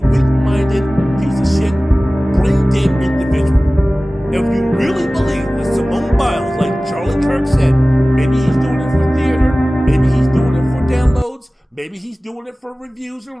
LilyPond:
<<
  \new Staff \with { instrumentName = "String section" } { \time 4/4 \key c \dorian \tempo 4 = 64 << { g'2 a'2 | g'1~ | g'2 f'2 | } \\ { <c' d' ees'>1 | <f bes>1 | <c' ees'>1 | } >> }
  \new Staff \with { instrumentName = "Cello" } { \time 4/4 \key c \dorian a4 g4 g4 c'8. r16 | r8 bes8 c'4 bes8 f'4 d'8 | c'4 c'2 a4 | }
  \new Staff \with { instrumentName = "Upright piano" } { \clef bass \time 4/4 \key c \dorian c8 g8 c8 g8 c8 g8 c8 g8 | g8 g8 g8 g8 g8 g8 g8 g8 | c8 g8 c8 g8 c8 g8 c8 g8 | }
  \new Staff \with { instrumentName = "Fingered electric bass" } { \clef bass \time 4/4 \key c \dorian c,4. ees,4 c,4 d,8 | g,,4. g,,2 g,,8 | c,4. ees,4 c,4 d,8 | }
  \new DrumStaff \with { instrumentName = "Drums" } \drummode { \time 4/4 <bd cymr>8 cymr8 <cymr sn>8 cymr8 <bd cymr>8 bd8 <cymr sn>8 cymr16 bd16 | <bd cymr>8 cymr8 <cymr sn>8 cymr8 cymr8 <bd cymr>8 <cymr sn>8 cymr8 | <bd cymr>8 cymr8 <cymr sn>8 cymr8 <bd cymr>8 bd8 <cymr sn>8 cymr16 bd16 | }
>>